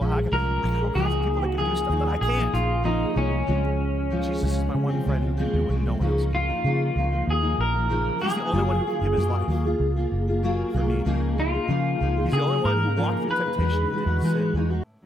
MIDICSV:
0, 0, Header, 1, 4, 480
1, 0, Start_track
1, 0, Key_signature, -5, "major"
1, 0, Tempo, 632311
1, 722, Time_signature, 4, 2, 24, 8
1, 11263, End_track
2, 0, Start_track
2, 0, Title_t, "Clean electric guitar"
2, 0, Program_c, 0, 27
2, 249, Note_on_c, 0, 70, 95
2, 720, Note_off_c, 0, 70, 0
2, 723, Note_on_c, 0, 68, 104
2, 1103, Note_off_c, 0, 68, 0
2, 1103, Note_on_c, 0, 66, 104
2, 1191, Note_off_c, 0, 66, 0
2, 1200, Note_on_c, 0, 68, 94
2, 1651, Note_off_c, 0, 68, 0
2, 1680, Note_on_c, 0, 68, 96
2, 1926, Note_on_c, 0, 65, 80
2, 1928, Note_off_c, 0, 68, 0
2, 2162, Note_off_c, 0, 65, 0
2, 2165, Note_on_c, 0, 63, 87
2, 2406, Note_off_c, 0, 63, 0
2, 2409, Note_on_c, 0, 61, 76
2, 4055, Note_off_c, 0, 61, 0
2, 4818, Note_on_c, 0, 65, 82
2, 5499, Note_off_c, 0, 65, 0
2, 5545, Note_on_c, 0, 68, 95
2, 5757, Note_off_c, 0, 68, 0
2, 5774, Note_on_c, 0, 70, 111
2, 6233, Note_off_c, 0, 70, 0
2, 6236, Note_on_c, 0, 68, 91
2, 7168, Note_off_c, 0, 68, 0
2, 8651, Note_on_c, 0, 65, 79
2, 9362, Note_on_c, 0, 68, 93
2, 9387, Note_off_c, 0, 65, 0
2, 9601, Note_off_c, 0, 68, 0
2, 9604, Note_on_c, 0, 70, 102
2, 10097, Note_off_c, 0, 70, 0
2, 10101, Note_on_c, 0, 71, 91
2, 11020, Note_off_c, 0, 71, 0
2, 11263, End_track
3, 0, Start_track
3, 0, Title_t, "Steel-string acoustic guitar"
3, 0, Program_c, 1, 25
3, 0, Note_on_c, 1, 53, 69
3, 3, Note_on_c, 1, 56, 67
3, 11, Note_on_c, 1, 61, 70
3, 19, Note_on_c, 1, 68, 73
3, 105, Note_off_c, 1, 68, 0
3, 114, Note_on_c, 1, 68, 45
3, 118, Note_off_c, 1, 53, 0
3, 119, Note_off_c, 1, 61, 0
3, 123, Note_off_c, 1, 56, 0
3, 128, Note_on_c, 1, 61, 46
3, 140, Note_on_c, 1, 56, 44
3, 233, Note_on_c, 1, 46, 75
3, 237, Note_off_c, 1, 56, 0
3, 238, Note_off_c, 1, 68, 0
3, 241, Note_on_c, 1, 53, 77
3, 242, Note_off_c, 1, 61, 0
3, 246, Note_on_c, 1, 56, 82
3, 251, Note_on_c, 1, 61, 75
3, 253, Note_on_c, 1, 68, 89
3, 471, Note_off_c, 1, 53, 0
3, 476, Note_off_c, 1, 56, 0
3, 478, Note_off_c, 1, 46, 0
3, 480, Note_on_c, 1, 53, 67
3, 485, Note_on_c, 1, 56, 61
3, 487, Note_off_c, 1, 61, 0
3, 488, Note_off_c, 1, 68, 0
3, 496, Note_on_c, 1, 61, 67
3, 503, Note_on_c, 1, 68, 79
3, 599, Note_off_c, 1, 68, 0
3, 601, Note_off_c, 1, 53, 0
3, 604, Note_off_c, 1, 56, 0
3, 608, Note_on_c, 1, 68, 56
3, 609, Note_off_c, 1, 61, 0
3, 626, Note_on_c, 1, 61, 50
3, 632, Note_on_c, 1, 56, 43
3, 725, Note_off_c, 1, 68, 0
3, 726, Note_on_c, 1, 49, 68
3, 734, Note_off_c, 1, 61, 0
3, 735, Note_on_c, 1, 53, 79
3, 737, Note_off_c, 1, 56, 0
3, 740, Note_on_c, 1, 58, 80
3, 748, Note_on_c, 1, 63, 86
3, 837, Note_off_c, 1, 63, 0
3, 844, Note_off_c, 1, 49, 0
3, 846, Note_on_c, 1, 63, 56
3, 848, Note_off_c, 1, 53, 0
3, 849, Note_off_c, 1, 58, 0
3, 858, Note_on_c, 1, 58, 48
3, 871, Note_on_c, 1, 53, 44
3, 1193, Note_off_c, 1, 53, 0
3, 1195, Note_on_c, 1, 49, 76
3, 1201, Note_off_c, 1, 58, 0
3, 1202, Note_on_c, 1, 53, 68
3, 1204, Note_off_c, 1, 63, 0
3, 1210, Note_on_c, 1, 58, 78
3, 1215, Note_on_c, 1, 63, 84
3, 1428, Note_off_c, 1, 49, 0
3, 1434, Note_off_c, 1, 53, 0
3, 1437, Note_on_c, 1, 49, 63
3, 1442, Note_off_c, 1, 58, 0
3, 1443, Note_on_c, 1, 53, 65
3, 1448, Note_off_c, 1, 63, 0
3, 1451, Note_on_c, 1, 58, 61
3, 1458, Note_on_c, 1, 63, 72
3, 1792, Note_off_c, 1, 63, 0
3, 1799, Note_off_c, 1, 49, 0
3, 1801, Note_on_c, 1, 63, 60
3, 1803, Note_off_c, 1, 53, 0
3, 1807, Note_off_c, 1, 58, 0
3, 1814, Note_on_c, 1, 58, 51
3, 1828, Note_on_c, 1, 53, 43
3, 1909, Note_on_c, 1, 49, 58
3, 1914, Note_off_c, 1, 53, 0
3, 1920, Note_off_c, 1, 58, 0
3, 1922, Note_off_c, 1, 63, 0
3, 1923, Note_on_c, 1, 53, 65
3, 1929, Note_on_c, 1, 58, 63
3, 1937, Note_on_c, 1, 63, 63
3, 2138, Note_off_c, 1, 49, 0
3, 2145, Note_off_c, 1, 53, 0
3, 2147, Note_on_c, 1, 49, 82
3, 2154, Note_off_c, 1, 58, 0
3, 2154, Note_on_c, 1, 53, 84
3, 2161, Note_off_c, 1, 63, 0
3, 2163, Note_on_c, 1, 58, 79
3, 2170, Note_on_c, 1, 63, 81
3, 2371, Note_off_c, 1, 49, 0
3, 2380, Note_on_c, 1, 49, 67
3, 2388, Note_off_c, 1, 53, 0
3, 2393, Note_off_c, 1, 58, 0
3, 2397, Note_on_c, 1, 53, 70
3, 2399, Note_off_c, 1, 63, 0
3, 2402, Note_on_c, 1, 58, 70
3, 2408, Note_on_c, 1, 63, 70
3, 2495, Note_off_c, 1, 63, 0
3, 2504, Note_on_c, 1, 63, 53
3, 2509, Note_off_c, 1, 58, 0
3, 2511, Note_off_c, 1, 49, 0
3, 2518, Note_on_c, 1, 58, 50
3, 2520, Note_off_c, 1, 53, 0
3, 2528, Note_on_c, 1, 53, 43
3, 2626, Note_off_c, 1, 53, 0
3, 2631, Note_on_c, 1, 49, 80
3, 2633, Note_off_c, 1, 63, 0
3, 2636, Note_on_c, 1, 53, 76
3, 2637, Note_off_c, 1, 58, 0
3, 2640, Note_on_c, 1, 56, 87
3, 2643, Note_on_c, 1, 60, 82
3, 2752, Note_off_c, 1, 56, 0
3, 2757, Note_off_c, 1, 49, 0
3, 2759, Note_off_c, 1, 53, 0
3, 2761, Note_on_c, 1, 56, 51
3, 2762, Note_off_c, 1, 60, 0
3, 2775, Note_on_c, 1, 53, 46
3, 3116, Note_off_c, 1, 53, 0
3, 3116, Note_on_c, 1, 49, 84
3, 3122, Note_off_c, 1, 56, 0
3, 3125, Note_on_c, 1, 53, 90
3, 3131, Note_on_c, 1, 56, 82
3, 3352, Note_off_c, 1, 49, 0
3, 3359, Note_off_c, 1, 53, 0
3, 3361, Note_on_c, 1, 49, 68
3, 3367, Note_off_c, 1, 56, 0
3, 3369, Note_on_c, 1, 53, 66
3, 3376, Note_on_c, 1, 56, 76
3, 3711, Note_on_c, 1, 60, 69
3, 3719, Note_off_c, 1, 56, 0
3, 3721, Note_off_c, 1, 49, 0
3, 3725, Note_off_c, 1, 53, 0
3, 3728, Note_on_c, 1, 56, 52
3, 3738, Note_on_c, 1, 53, 52
3, 3837, Note_off_c, 1, 60, 0
3, 3839, Note_on_c, 1, 49, 69
3, 3841, Note_off_c, 1, 53, 0
3, 3845, Note_off_c, 1, 56, 0
3, 3850, Note_on_c, 1, 53, 69
3, 3859, Note_on_c, 1, 56, 66
3, 3863, Note_on_c, 1, 60, 69
3, 3945, Note_off_c, 1, 60, 0
3, 3954, Note_on_c, 1, 60, 56
3, 3961, Note_off_c, 1, 49, 0
3, 3961, Note_off_c, 1, 56, 0
3, 3966, Note_off_c, 1, 53, 0
3, 3970, Note_on_c, 1, 56, 45
3, 3979, Note_on_c, 1, 53, 45
3, 4072, Note_off_c, 1, 53, 0
3, 4077, Note_on_c, 1, 49, 87
3, 4078, Note_off_c, 1, 60, 0
3, 4081, Note_on_c, 1, 53, 97
3, 4082, Note_off_c, 1, 56, 0
3, 4091, Note_on_c, 1, 56, 83
3, 4096, Note_on_c, 1, 60, 91
3, 4311, Note_off_c, 1, 49, 0
3, 4318, Note_off_c, 1, 53, 0
3, 4320, Note_on_c, 1, 49, 71
3, 4322, Note_off_c, 1, 56, 0
3, 4327, Note_on_c, 1, 53, 73
3, 4329, Note_off_c, 1, 60, 0
3, 4331, Note_on_c, 1, 56, 68
3, 4342, Note_on_c, 1, 60, 81
3, 4437, Note_off_c, 1, 60, 0
3, 4441, Note_off_c, 1, 49, 0
3, 4444, Note_off_c, 1, 53, 0
3, 4446, Note_off_c, 1, 56, 0
3, 4446, Note_on_c, 1, 60, 63
3, 4459, Note_on_c, 1, 56, 54
3, 4471, Note_on_c, 1, 53, 51
3, 4560, Note_off_c, 1, 53, 0
3, 4563, Note_on_c, 1, 49, 92
3, 4564, Note_off_c, 1, 60, 0
3, 4569, Note_on_c, 1, 53, 89
3, 4571, Note_off_c, 1, 56, 0
3, 4574, Note_on_c, 1, 58, 80
3, 4581, Note_on_c, 1, 63, 86
3, 4795, Note_off_c, 1, 49, 0
3, 4803, Note_off_c, 1, 53, 0
3, 4804, Note_on_c, 1, 49, 63
3, 4808, Note_off_c, 1, 58, 0
3, 4811, Note_off_c, 1, 63, 0
3, 4820, Note_on_c, 1, 58, 54
3, 4827, Note_on_c, 1, 63, 60
3, 4912, Note_off_c, 1, 63, 0
3, 4921, Note_on_c, 1, 63, 55
3, 4923, Note_off_c, 1, 49, 0
3, 4928, Note_off_c, 1, 58, 0
3, 4937, Note_on_c, 1, 58, 46
3, 4953, Note_on_c, 1, 53, 41
3, 5042, Note_off_c, 1, 63, 0
3, 5044, Note_off_c, 1, 53, 0
3, 5045, Note_on_c, 1, 49, 74
3, 5049, Note_off_c, 1, 58, 0
3, 5053, Note_on_c, 1, 53, 71
3, 5059, Note_on_c, 1, 58, 77
3, 5063, Note_on_c, 1, 63, 83
3, 5271, Note_off_c, 1, 49, 0
3, 5281, Note_on_c, 1, 49, 54
3, 5285, Note_off_c, 1, 53, 0
3, 5291, Note_off_c, 1, 58, 0
3, 5292, Note_off_c, 1, 63, 0
3, 5294, Note_on_c, 1, 53, 55
3, 5300, Note_on_c, 1, 58, 60
3, 5311, Note_on_c, 1, 63, 66
3, 5385, Note_off_c, 1, 63, 0
3, 5394, Note_on_c, 1, 63, 52
3, 5401, Note_off_c, 1, 49, 0
3, 5401, Note_off_c, 1, 58, 0
3, 5408, Note_off_c, 1, 53, 0
3, 5410, Note_on_c, 1, 58, 50
3, 5422, Note_on_c, 1, 53, 46
3, 5621, Note_off_c, 1, 63, 0
3, 5631, Note_on_c, 1, 63, 59
3, 5639, Note_off_c, 1, 58, 0
3, 5648, Note_off_c, 1, 53, 0
3, 5648, Note_on_c, 1, 58, 52
3, 5657, Note_on_c, 1, 53, 45
3, 5861, Note_off_c, 1, 63, 0
3, 5870, Note_on_c, 1, 63, 52
3, 5876, Note_off_c, 1, 58, 0
3, 5886, Note_on_c, 1, 58, 45
3, 5889, Note_off_c, 1, 53, 0
3, 5899, Note_on_c, 1, 53, 44
3, 5985, Note_off_c, 1, 53, 0
3, 5992, Note_on_c, 1, 49, 73
3, 5993, Note_off_c, 1, 58, 0
3, 5994, Note_on_c, 1, 53, 76
3, 5996, Note_off_c, 1, 63, 0
3, 6002, Note_on_c, 1, 58, 87
3, 6007, Note_on_c, 1, 63, 85
3, 6216, Note_off_c, 1, 49, 0
3, 6224, Note_off_c, 1, 53, 0
3, 6225, Note_on_c, 1, 49, 66
3, 6231, Note_off_c, 1, 58, 0
3, 6233, Note_on_c, 1, 53, 66
3, 6239, Note_off_c, 1, 63, 0
3, 6240, Note_on_c, 1, 58, 63
3, 6248, Note_on_c, 1, 63, 66
3, 6470, Note_off_c, 1, 49, 0
3, 6471, Note_off_c, 1, 58, 0
3, 6473, Note_on_c, 1, 54, 71
3, 6477, Note_off_c, 1, 53, 0
3, 6480, Note_on_c, 1, 58, 75
3, 6483, Note_on_c, 1, 65, 80
3, 6485, Note_off_c, 1, 63, 0
3, 6488, Note_on_c, 1, 68, 75
3, 6708, Note_off_c, 1, 54, 0
3, 6717, Note_on_c, 1, 54, 51
3, 6719, Note_off_c, 1, 58, 0
3, 6722, Note_off_c, 1, 65, 0
3, 6725, Note_off_c, 1, 68, 0
3, 6728, Note_on_c, 1, 58, 54
3, 6735, Note_on_c, 1, 65, 66
3, 6741, Note_on_c, 1, 68, 64
3, 6818, Note_off_c, 1, 68, 0
3, 6827, Note_on_c, 1, 68, 58
3, 6830, Note_off_c, 1, 65, 0
3, 6839, Note_off_c, 1, 54, 0
3, 6839, Note_on_c, 1, 65, 52
3, 6841, Note_off_c, 1, 58, 0
3, 6850, Note_on_c, 1, 58, 45
3, 6952, Note_off_c, 1, 58, 0
3, 6954, Note_off_c, 1, 68, 0
3, 6960, Note_off_c, 1, 65, 0
3, 6960, Note_on_c, 1, 54, 88
3, 6962, Note_on_c, 1, 58, 81
3, 6971, Note_on_c, 1, 65, 82
3, 6974, Note_on_c, 1, 68, 91
3, 7186, Note_off_c, 1, 54, 0
3, 7195, Note_on_c, 1, 54, 72
3, 7199, Note_off_c, 1, 58, 0
3, 7203, Note_off_c, 1, 65, 0
3, 7207, Note_off_c, 1, 68, 0
3, 7208, Note_on_c, 1, 58, 66
3, 7212, Note_on_c, 1, 65, 74
3, 7221, Note_on_c, 1, 68, 73
3, 7309, Note_off_c, 1, 68, 0
3, 7318, Note_off_c, 1, 54, 0
3, 7319, Note_on_c, 1, 68, 60
3, 7325, Note_off_c, 1, 58, 0
3, 7327, Note_off_c, 1, 65, 0
3, 7336, Note_on_c, 1, 65, 61
3, 7344, Note_on_c, 1, 58, 50
3, 7553, Note_off_c, 1, 68, 0
3, 7561, Note_off_c, 1, 65, 0
3, 7562, Note_on_c, 1, 68, 62
3, 7570, Note_on_c, 1, 65, 60
3, 7573, Note_off_c, 1, 58, 0
3, 7584, Note_on_c, 1, 58, 52
3, 7792, Note_off_c, 1, 68, 0
3, 7801, Note_on_c, 1, 68, 63
3, 7802, Note_off_c, 1, 65, 0
3, 7811, Note_on_c, 1, 65, 57
3, 7812, Note_off_c, 1, 58, 0
3, 7826, Note_on_c, 1, 58, 53
3, 7915, Note_off_c, 1, 58, 0
3, 7918, Note_on_c, 1, 54, 89
3, 7921, Note_off_c, 1, 65, 0
3, 7921, Note_off_c, 1, 68, 0
3, 7924, Note_on_c, 1, 58, 93
3, 7930, Note_on_c, 1, 65, 92
3, 7931, Note_on_c, 1, 68, 97
3, 8147, Note_off_c, 1, 54, 0
3, 8156, Note_on_c, 1, 54, 75
3, 8157, Note_off_c, 1, 58, 0
3, 8166, Note_off_c, 1, 65, 0
3, 8166, Note_off_c, 1, 68, 0
3, 8166, Note_on_c, 1, 58, 73
3, 8176, Note_on_c, 1, 65, 79
3, 8181, Note_on_c, 1, 68, 81
3, 8389, Note_on_c, 1, 49, 88
3, 8391, Note_off_c, 1, 58, 0
3, 8392, Note_off_c, 1, 54, 0
3, 8395, Note_on_c, 1, 53, 86
3, 8398, Note_off_c, 1, 68, 0
3, 8400, Note_off_c, 1, 65, 0
3, 8400, Note_on_c, 1, 58, 102
3, 8403, Note_on_c, 1, 63, 90
3, 8407, Note_on_c, 1, 68, 97
3, 8622, Note_off_c, 1, 53, 0
3, 8631, Note_on_c, 1, 53, 59
3, 8632, Note_off_c, 1, 58, 0
3, 8635, Note_off_c, 1, 49, 0
3, 8638, Note_off_c, 1, 63, 0
3, 8641, Note_on_c, 1, 58, 63
3, 8644, Note_off_c, 1, 68, 0
3, 8647, Note_on_c, 1, 63, 62
3, 8658, Note_on_c, 1, 68, 59
3, 8743, Note_off_c, 1, 68, 0
3, 8752, Note_on_c, 1, 68, 51
3, 8754, Note_off_c, 1, 63, 0
3, 8756, Note_off_c, 1, 53, 0
3, 8761, Note_off_c, 1, 58, 0
3, 8763, Note_on_c, 1, 63, 46
3, 8772, Note_on_c, 1, 58, 47
3, 8865, Note_on_c, 1, 49, 82
3, 8872, Note_off_c, 1, 58, 0
3, 8872, Note_on_c, 1, 53, 80
3, 8873, Note_off_c, 1, 63, 0
3, 8876, Note_off_c, 1, 68, 0
3, 8881, Note_on_c, 1, 58, 77
3, 8882, Note_on_c, 1, 63, 82
3, 8887, Note_on_c, 1, 68, 84
3, 9103, Note_off_c, 1, 53, 0
3, 9112, Note_on_c, 1, 53, 67
3, 9113, Note_off_c, 1, 49, 0
3, 9114, Note_off_c, 1, 58, 0
3, 9119, Note_off_c, 1, 63, 0
3, 9123, Note_on_c, 1, 58, 62
3, 9124, Note_off_c, 1, 68, 0
3, 9128, Note_on_c, 1, 63, 59
3, 9138, Note_on_c, 1, 68, 61
3, 9227, Note_off_c, 1, 68, 0
3, 9236, Note_off_c, 1, 53, 0
3, 9236, Note_on_c, 1, 68, 61
3, 9241, Note_off_c, 1, 63, 0
3, 9242, Note_off_c, 1, 58, 0
3, 9250, Note_on_c, 1, 63, 54
3, 9260, Note_on_c, 1, 58, 45
3, 9459, Note_off_c, 1, 68, 0
3, 9468, Note_on_c, 1, 68, 63
3, 9471, Note_off_c, 1, 63, 0
3, 9480, Note_on_c, 1, 63, 56
3, 9483, Note_off_c, 1, 58, 0
3, 9492, Note_on_c, 1, 58, 46
3, 9704, Note_off_c, 1, 68, 0
3, 9713, Note_on_c, 1, 68, 51
3, 9720, Note_off_c, 1, 63, 0
3, 9726, Note_off_c, 1, 58, 0
3, 9731, Note_on_c, 1, 63, 55
3, 9740, Note_on_c, 1, 58, 48
3, 9837, Note_off_c, 1, 68, 0
3, 9841, Note_off_c, 1, 58, 0
3, 9842, Note_on_c, 1, 49, 79
3, 9846, Note_off_c, 1, 63, 0
3, 9846, Note_on_c, 1, 53, 85
3, 9850, Note_on_c, 1, 58, 79
3, 9856, Note_on_c, 1, 63, 84
3, 9858, Note_on_c, 1, 68, 85
3, 10069, Note_off_c, 1, 53, 0
3, 10078, Note_off_c, 1, 58, 0
3, 10078, Note_on_c, 1, 53, 65
3, 10081, Note_off_c, 1, 49, 0
3, 10087, Note_on_c, 1, 58, 69
3, 10088, Note_off_c, 1, 63, 0
3, 10089, Note_off_c, 1, 68, 0
3, 10097, Note_on_c, 1, 63, 76
3, 10102, Note_on_c, 1, 68, 83
3, 10192, Note_off_c, 1, 68, 0
3, 10199, Note_off_c, 1, 53, 0
3, 10201, Note_on_c, 1, 68, 52
3, 10204, Note_off_c, 1, 58, 0
3, 10209, Note_off_c, 1, 63, 0
3, 10217, Note_on_c, 1, 63, 46
3, 10225, Note_on_c, 1, 58, 42
3, 10321, Note_off_c, 1, 68, 0
3, 10328, Note_on_c, 1, 52, 84
3, 10329, Note_off_c, 1, 63, 0
3, 10331, Note_off_c, 1, 58, 0
3, 10334, Note_on_c, 1, 56, 75
3, 10342, Note_on_c, 1, 63, 80
3, 10346, Note_on_c, 1, 66, 83
3, 10560, Note_off_c, 1, 52, 0
3, 10567, Note_off_c, 1, 56, 0
3, 10570, Note_on_c, 1, 52, 57
3, 10571, Note_off_c, 1, 63, 0
3, 10573, Note_off_c, 1, 66, 0
3, 10579, Note_on_c, 1, 56, 65
3, 10590, Note_on_c, 1, 63, 63
3, 10596, Note_on_c, 1, 66, 64
3, 10670, Note_off_c, 1, 66, 0
3, 10679, Note_off_c, 1, 63, 0
3, 10679, Note_on_c, 1, 66, 67
3, 10685, Note_off_c, 1, 52, 0
3, 10688, Note_on_c, 1, 63, 55
3, 10689, Note_off_c, 1, 56, 0
3, 10702, Note_on_c, 1, 56, 50
3, 10799, Note_off_c, 1, 66, 0
3, 10801, Note_off_c, 1, 56, 0
3, 10801, Note_on_c, 1, 52, 77
3, 10804, Note_off_c, 1, 63, 0
3, 10810, Note_on_c, 1, 56, 89
3, 10813, Note_on_c, 1, 63, 86
3, 10822, Note_on_c, 1, 66, 94
3, 11032, Note_off_c, 1, 52, 0
3, 11041, Note_on_c, 1, 52, 61
3, 11043, Note_off_c, 1, 56, 0
3, 11046, Note_off_c, 1, 63, 0
3, 11051, Note_off_c, 1, 66, 0
3, 11052, Note_on_c, 1, 56, 72
3, 11060, Note_on_c, 1, 63, 70
3, 11068, Note_on_c, 1, 66, 74
3, 11149, Note_off_c, 1, 66, 0
3, 11158, Note_on_c, 1, 66, 61
3, 11160, Note_off_c, 1, 52, 0
3, 11163, Note_off_c, 1, 63, 0
3, 11166, Note_off_c, 1, 56, 0
3, 11172, Note_on_c, 1, 63, 58
3, 11185, Note_on_c, 1, 56, 50
3, 11263, Note_off_c, 1, 56, 0
3, 11263, Note_off_c, 1, 63, 0
3, 11263, Note_off_c, 1, 66, 0
3, 11263, End_track
4, 0, Start_track
4, 0, Title_t, "Fingered electric bass"
4, 0, Program_c, 2, 33
4, 0, Note_on_c, 2, 34, 88
4, 192, Note_off_c, 2, 34, 0
4, 242, Note_on_c, 2, 36, 94
4, 434, Note_off_c, 2, 36, 0
4, 483, Note_on_c, 2, 34, 84
4, 675, Note_off_c, 2, 34, 0
4, 723, Note_on_c, 2, 37, 100
4, 1412, Note_off_c, 2, 37, 0
4, 1439, Note_on_c, 2, 39, 80
4, 1632, Note_off_c, 2, 39, 0
4, 1680, Note_on_c, 2, 34, 98
4, 1873, Note_off_c, 2, 34, 0
4, 1924, Note_on_c, 2, 34, 95
4, 2307, Note_off_c, 2, 34, 0
4, 2399, Note_on_c, 2, 36, 93
4, 2592, Note_off_c, 2, 36, 0
4, 2645, Note_on_c, 2, 37, 92
4, 3333, Note_off_c, 2, 37, 0
4, 3361, Note_on_c, 2, 37, 83
4, 3553, Note_off_c, 2, 37, 0
4, 3602, Note_on_c, 2, 49, 101
4, 3794, Note_off_c, 2, 49, 0
4, 3844, Note_on_c, 2, 37, 77
4, 4131, Note_off_c, 2, 37, 0
4, 4202, Note_on_c, 2, 39, 82
4, 4298, Note_off_c, 2, 39, 0
4, 4321, Note_on_c, 2, 36, 86
4, 4513, Note_off_c, 2, 36, 0
4, 4554, Note_on_c, 2, 37, 96
4, 4941, Note_off_c, 2, 37, 0
4, 5043, Note_on_c, 2, 49, 94
4, 5234, Note_off_c, 2, 49, 0
4, 5281, Note_on_c, 2, 37, 74
4, 5473, Note_off_c, 2, 37, 0
4, 5522, Note_on_c, 2, 39, 96
4, 5714, Note_off_c, 2, 39, 0
4, 5757, Note_on_c, 2, 34, 86
4, 6143, Note_off_c, 2, 34, 0
4, 6478, Note_on_c, 2, 30, 94
4, 6671, Note_off_c, 2, 30, 0
4, 6842, Note_on_c, 2, 30, 89
4, 6938, Note_off_c, 2, 30, 0
4, 6962, Note_on_c, 2, 42, 106
4, 7154, Note_off_c, 2, 42, 0
4, 7194, Note_on_c, 2, 39, 84
4, 7389, Note_off_c, 2, 39, 0
4, 7436, Note_on_c, 2, 37, 91
4, 7630, Note_off_c, 2, 37, 0
4, 7680, Note_on_c, 2, 30, 84
4, 8064, Note_off_c, 2, 30, 0
4, 8156, Note_on_c, 2, 36, 85
4, 8350, Note_off_c, 2, 36, 0
4, 8395, Note_on_c, 2, 37, 104
4, 8781, Note_off_c, 2, 37, 0
4, 8871, Note_on_c, 2, 49, 108
4, 9067, Note_off_c, 2, 49, 0
4, 9117, Note_on_c, 2, 37, 85
4, 9310, Note_off_c, 2, 37, 0
4, 9356, Note_on_c, 2, 49, 108
4, 9550, Note_off_c, 2, 49, 0
4, 9600, Note_on_c, 2, 44, 91
4, 9984, Note_off_c, 2, 44, 0
4, 10313, Note_on_c, 2, 40, 100
4, 10508, Note_off_c, 2, 40, 0
4, 10674, Note_on_c, 2, 40, 90
4, 10772, Note_off_c, 2, 40, 0
4, 10795, Note_on_c, 2, 52, 93
4, 11033, Note_on_c, 2, 40, 76
4, 11044, Note_off_c, 2, 52, 0
4, 11227, Note_off_c, 2, 40, 0
4, 11263, End_track
0, 0, End_of_file